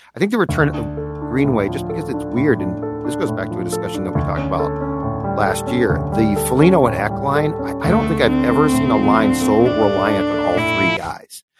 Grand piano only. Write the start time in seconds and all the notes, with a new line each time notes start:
0.49 D2
0.74 D4
0.97 A4
1.22 D4
1.44 A2
1.68 F3
1.89 A4
2.14 D4
2.36 A2
2.59 D4
2.83 A4
3.05 D4
3.27 A2
3.51 F3
3.72 A4
3.94 D4
4.15 D2
4.37 C#4
4.59 A4
4.81 C#4
5.03 A2
5.24 G3
5.46 A4
5.67 C#4
5.90 D2
6.12 G3
6.36 A4
6.61 C#4
6.85 A2
7.09 G3
7.35 A4
7.59 C#4
7.84 D2
8.07 A3
8.28 D4
8.52 A3
8.73 A2
8.95 F3
9.19 D4
9.41 A3
9.64 A2
9.87 A3
10.10 D4
10.34 A3
10.55 A2
10.80 F3